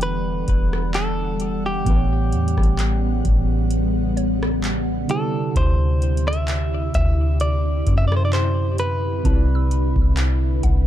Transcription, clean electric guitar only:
0, 0, Header, 1, 2, 480
1, 0, Start_track
1, 0, Tempo, 923077
1, 970, Time_signature, 4, 2, 24, 8
1, 5647, End_track
2, 0, Start_track
2, 0, Title_t, "Clean electric guitar"
2, 0, Program_c, 0, 27
2, 14, Note_on_c, 0, 71, 107
2, 471, Note_off_c, 0, 71, 0
2, 494, Note_on_c, 0, 69, 98
2, 861, Note_off_c, 0, 69, 0
2, 864, Note_on_c, 0, 67, 79
2, 1561, Note_off_c, 0, 67, 0
2, 2656, Note_on_c, 0, 69, 98
2, 2894, Note_off_c, 0, 69, 0
2, 2896, Note_on_c, 0, 72, 103
2, 3262, Note_off_c, 0, 72, 0
2, 3264, Note_on_c, 0, 76, 109
2, 3608, Note_off_c, 0, 76, 0
2, 3614, Note_on_c, 0, 76, 99
2, 3835, Note_off_c, 0, 76, 0
2, 3853, Note_on_c, 0, 74, 105
2, 4126, Note_off_c, 0, 74, 0
2, 4148, Note_on_c, 0, 76, 86
2, 4197, Note_off_c, 0, 76, 0
2, 4200, Note_on_c, 0, 74, 81
2, 4244, Note_off_c, 0, 74, 0
2, 4246, Note_on_c, 0, 72, 78
2, 4287, Note_off_c, 0, 72, 0
2, 4289, Note_on_c, 0, 74, 84
2, 4331, Note_off_c, 0, 74, 0
2, 4333, Note_on_c, 0, 72, 96
2, 4554, Note_off_c, 0, 72, 0
2, 4574, Note_on_c, 0, 71, 90
2, 5511, Note_off_c, 0, 71, 0
2, 5647, End_track
0, 0, End_of_file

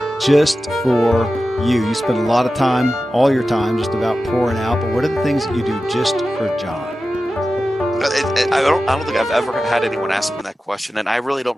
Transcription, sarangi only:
0, 0, Header, 1, 2, 480
1, 0, Start_track
1, 0, Tempo, 454201
1, 1189, Time_signature, 4, 2, 24, 8
1, 3103, Tempo, 446097
1, 5983, Tempo, 434783
1, 11281, End_track
2, 0, Start_track
2, 0, Title_t, "Sarangi"
2, 0, Program_c, 0, 110
2, 0, Note_on_c, 0, 69, 92
2, 227, Note_off_c, 0, 69, 0
2, 241, Note_on_c, 0, 67, 81
2, 458, Note_off_c, 0, 67, 0
2, 737, Note_on_c, 0, 70, 100
2, 892, Note_off_c, 0, 70, 0
2, 901, Note_on_c, 0, 70, 67
2, 968, Note_on_c, 0, 69, 96
2, 984, Note_off_c, 0, 70, 0
2, 1199, Note_off_c, 0, 69, 0
2, 1214, Note_on_c, 0, 67, 87
2, 1879, Note_off_c, 0, 67, 0
2, 1915, Note_on_c, 0, 70, 79
2, 2033, Note_on_c, 0, 69, 83
2, 2049, Note_off_c, 0, 70, 0
2, 2152, Note_on_c, 0, 67, 88
2, 2167, Note_off_c, 0, 69, 0
2, 2263, Note_on_c, 0, 65, 89
2, 2279, Note_off_c, 0, 67, 0
2, 2389, Note_on_c, 0, 63, 90
2, 2405, Note_off_c, 0, 65, 0
2, 2620, Note_on_c, 0, 62, 89
2, 2636, Note_off_c, 0, 63, 0
2, 2733, Note_on_c, 0, 65, 94
2, 2749, Note_off_c, 0, 62, 0
2, 2855, Note_on_c, 0, 69, 100
2, 2871, Note_off_c, 0, 65, 0
2, 2966, Note_off_c, 0, 69, 0
2, 2972, Note_on_c, 0, 77, 91
2, 3088, Note_off_c, 0, 77, 0
2, 3344, Note_on_c, 0, 63, 81
2, 3565, Note_off_c, 0, 63, 0
2, 3571, Note_on_c, 0, 65, 86
2, 4047, Note_on_c, 0, 67, 94
2, 4063, Note_off_c, 0, 65, 0
2, 4542, Note_on_c, 0, 65, 85
2, 4558, Note_off_c, 0, 67, 0
2, 4772, Note_on_c, 0, 69, 95
2, 4788, Note_off_c, 0, 65, 0
2, 4958, Note_off_c, 0, 69, 0
2, 4958, Note_on_c, 0, 69, 70
2, 5009, Note_on_c, 0, 67, 104
2, 5025, Note_off_c, 0, 69, 0
2, 5726, Note_on_c, 0, 69, 92
2, 5742, Note_off_c, 0, 67, 0
2, 5853, Note_on_c, 0, 65, 83
2, 5869, Note_off_c, 0, 69, 0
2, 5964, Note_off_c, 0, 65, 0
2, 5970, Note_on_c, 0, 67, 95
2, 6088, Note_on_c, 0, 69, 97
2, 6105, Note_off_c, 0, 67, 0
2, 6211, Note_off_c, 0, 69, 0
2, 6218, Note_on_c, 0, 67, 94
2, 6331, Note_on_c, 0, 69, 93
2, 6348, Note_off_c, 0, 67, 0
2, 6451, Note_on_c, 0, 67, 99
2, 6468, Note_off_c, 0, 69, 0
2, 6580, Note_on_c, 0, 65, 98
2, 6596, Note_off_c, 0, 67, 0
2, 6695, Note_on_c, 0, 67, 104
2, 6711, Note_off_c, 0, 65, 0
2, 6815, Note_on_c, 0, 74, 88
2, 6832, Note_off_c, 0, 67, 0
2, 6945, Note_off_c, 0, 74, 0
2, 7183, Note_on_c, 0, 63, 82
2, 7427, Note_on_c, 0, 65, 87
2, 7444, Note_off_c, 0, 63, 0
2, 7850, Note_on_c, 0, 69, 60
2, 7867, Note_off_c, 0, 65, 0
2, 7932, Note_on_c, 0, 67, 98
2, 7949, Note_off_c, 0, 69, 0
2, 8401, Note_on_c, 0, 65, 88
2, 8418, Note_off_c, 0, 67, 0
2, 8646, Note_on_c, 0, 69, 98
2, 8663, Note_off_c, 0, 65, 0
2, 8882, Note_on_c, 0, 67, 106
2, 8898, Note_off_c, 0, 69, 0
2, 9591, Note_on_c, 0, 70, 93
2, 9607, Note_off_c, 0, 67, 0
2, 9717, Note_on_c, 0, 69, 90
2, 9733, Note_off_c, 0, 70, 0
2, 9826, Note_on_c, 0, 72, 113
2, 9842, Note_off_c, 0, 69, 0
2, 9951, Note_on_c, 0, 70, 109
2, 9968, Note_off_c, 0, 72, 0
2, 10076, Note_on_c, 0, 69, 100
2, 10092, Note_off_c, 0, 70, 0
2, 10198, Note_on_c, 0, 67, 93
2, 10215, Note_off_c, 0, 69, 0
2, 10302, Note_on_c, 0, 70, 103
2, 10319, Note_off_c, 0, 67, 0
2, 10552, Note_on_c, 0, 69, 98
2, 10569, Note_off_c, 0, 70, 0
2, 10680, Note_on_c, 0, 67, 83
2, 10696, Note_off_c, 0, 69, 0
2, 10793, Note_off_c, 0, 67, 0
2, 11037, Note_on_c, 0, 63, 85
2, 11281, Note_off_c, 0, 63, 0
2, 11281, End_track
0, 0, End_of_file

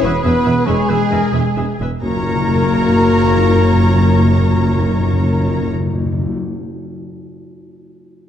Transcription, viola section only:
0, 0, Header, 1, 2, 480
1, 0, Start_track
1, 0, Key_signature, 6, "major"
1, 0, Tempo, 436999
1, 1717, Tempo, 479233
1, 2198, Time_signature, 12, 3, 24, 8
1, 8452, End_track
2, 0, Start_track
2, 0, Title_t, "Viola section"
2, 0, Program_c, 0, 48
2, 39, Note_on_c, 0, 71, 72
2, 41, Note_on_c, 0, 76, 70
2, 127, Note_off_c, 0, 71, 0
2, 129, Note_off_c, 0, 76, 0
2, 265, Note_on_c, 0, 71, 67
2, 265, Note_on_c, 0, 76, 70
2, 353, Note_off_c, 0, 71, 0
2, 353, Note_off_c, 0, 76, 0
2, 497, Note_on_c, 0, 71, 70
2, 499, Note_on_c, 0, 76, 64
2, 585, Note_off_c, 0, 71, 0
2, 587, Note_off_c, 0, 76, 0
2, 732, Note_on_c, 0, 71, 73
2, 733, Note_on_c, 0, 76, 71
2, 819, Note_off_c, 0, 71, 0
2, 821, Note_off_c, 0, 76, 0
2, 972, Note_on_c, 0, 71, 59
2, 978, Note_on_c, 0, 76, 64
2, 1060, Note_off_c, 0, 71, 0
2, 1066, Note_off_c, 0, 76, 0
2, 1222, Note_on_c, 0, 76, 61
2, 1224, Note_on_c, 0, 71, 61
2, 1310, Note_off_c, 0, 76, 0
2, 1312, Note_off_c, 0, 71, 0
2, 1458, Note_on_c, 0, 71, 61
2, 1460, Note_on_c, 0, 76, 61
2, 1546, Note_off_c, 0, 71, 0
2, 1548, Note_off_c, 0, 76, 0
2, 1712, Note_on_c, 0, 76, 57
2, 1714, Note_on_c, 0, 71, 56
2, 1793, Note_off_c, 0, 76, 0
2, 1794, Note_off_c, 0, 71, 0
2, 1960, Note_on_c, 0, 71, 54
2, 1962, Note_on_c, 0, 76, 54
2, 2041, Note_off_c, 0, 71, 0
2, 2042, Note_off_c, 0, 76, 0
2, 2195, Note_on_c, 0, 70, 84
2, 2201, Note_on_c, 0, 73, 82
2, 5846, Note_off_c, 0, 70, 0
2, 5849, Note_off_c, 0, 73, 0
2, 8452, End_track
0, 0, End_of_file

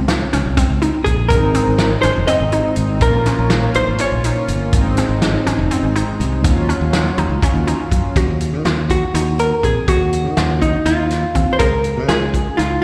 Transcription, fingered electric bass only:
0, 0, Header, 1, 2, 480
1, 0, Start_track
1, 0, Tempo, 490196
1, 1280, Time_signature, 7, 3, 24, 8
1, 12571, End_track
2, 0, Start_track
2, 0, Title_t, "Fingered electric bass"
2, 0, Program_c, 0, 33
2, 0, Note_on_c, 0, 37, 82
2, 237, Note_off_c, 0, 37, 0
2, 327, Note_on_c, 0, 37, 78
2, 416, Note_off_c, 0, 37, 0
2, 450, Note_on_c, 0, 36, 83
2, 537, Note_off_c, 0, 36, 0
2, 688, Note_on_c, 0, 37, 75
2, 867, Note_off_c, 0, 37, 0
2, 1039, Note_on_c, 0, 34, 69
2, 1276, Note_on_c, 0, 32, 92
2, 1291, Note_off_c, 0, 34, 0
2, 1549, Note_off_c, 0, 32, 0
2, 1638, Note_on_c, 0, 32, 80
2, 1910, Note_off_c, 0, 32, 0
2, 1995, Note_on_c, 0, 32, 77
2, 2086, Note_off_c, 0, 32, 0
2, 2114, Note_on_c, 0, 29, 95
2, 2205, Note_off_c, 0, 29, 0
2, 2354, Note_on_c, 0, 32, 78
2, 2536, Note_off_c, 0, 32, 0
2, 2713, Note_on_c, 0, 32, 76
2, 2947, Note_off_c, 0, 32, 0
2, 2947, Note_on_c, 0, 34, 94
2, 3222, Note_off_c, 0, 34, 0
2, 3316, Note_on_c, 0, 34, 80
2, 3587, Note_off_c, 0, 34, 0
2, 3671, Note_on_c, 0, 34, 90
2, 3762, Note_off_c, 0, 34, 0
2, 3792, Note_on_c, 0, 32, 94
2, 3883, Note_off_c, 0, 32, 0
2, 4034, Note_on_c, 0, 34, 80
2, 4214, Note_off_c, 0, 34, 0
2, 4389, Note_on_c, 0, 31, 76
2, 4631, Note_off_c, 0, 31, 0
2, 4631, Note_on_c, 0, 32, 93
2, 4903, Note_off_c, 0, 32, 0
2, 4984, Note_on_c, 0, 32, 84
2, 5258, Note_off_c, 0, 32, 0
2, 5351, Note_on_c, 0, 32, 83
2, 5441, Note_off_c, 0, 32, 0
2, 5472, Note_on_c, 0, 29, 95
2, 5562, Note_off_c, 0, 29, 0
2, 5709, Note_on_c, 0, 32, 74
2, 5890, Note_off_c, 0, 32, 0
2, 6070, Note_on_c, 0, 36, 77
2, 6309, Note_off_c, 0, 36, 0
2, 6309, Note_on_c, 0, 39, 93
2, 6581, Note_off_c, 0, 39, 0
2, 6668, Note_on_c, 0, 39, 86
2, 6940, Note_off_c, 0, 39, 0
2, 7030, Note_on_c, 0, 39, 80
2, 7120, Note_off_c, 0, 39, 0
2, 7142, Note_on_c, 0, 37, 89
2, 7235, Note_off_c, 0, 37, 0
2, 7383, Note_on_c, 0, 39, 73
2, 7567, Note_off_c, 0, 39, 0
2, 7746, Note_on_c, 0, 42, 74
2, 7838, Note_off_c, 0, 42, 0
2, 7988, Note_on_c, 0, 39, 92
2, 8347, Note_on_c, 0, 51, 68
2, 8361, Note_off_c, 0, 39, 0
2, 8438, Note_off_c, 0, 51, 0
2, 8466, Note_on_c, 0, 39, 81
2, 8832, Note_off_c, 0, 39, 0
2, 8950, Note_on_c, 0, 39, 73
2, 9315, Note_off_c, 0, 39, 0
2, 9435, Note_on_c, 0, 34, 70
2, 9525, Note_off_c, 0, 34, 0
2, 9674, Note_on_c, 0, 39, 93
2, 10030, Note_on_c, 0, 51, 64
2, 10044, Note_off_c, 0, 39, 0
2, 10122, Note_off_c, 0, 51, 0
2, 10158, Note_on_c, 0, 39, 80
2, 10522, Note_off_c, 0, 39, 0
2, 10632, Note_on_c, 0, 39, 75
2, 10999, Note_off_c, 0, 39, 0
2, 11116, Note_on_c, 0, 39, 66
2, 11209, Note_off_c, 0, 39, 0
2, 11356, Note_on_c, 0, 37, 85
2, 11721, Note_on_c, 0, 49, 70
2, 11735, Note_off_c, 0, 37, 0
2, 11812, Note_off_c, 0, 49, 0
2, 11833, Note_on_c, 0, 37, 84
2, 12202, Note_off_c, 0, 37, 0
2, 12324, Note_on_c, 0, 37, 75
2, 12571, Note_off_c, 0, 37, 0
2, 12571, End_track
0, 0, End_of_file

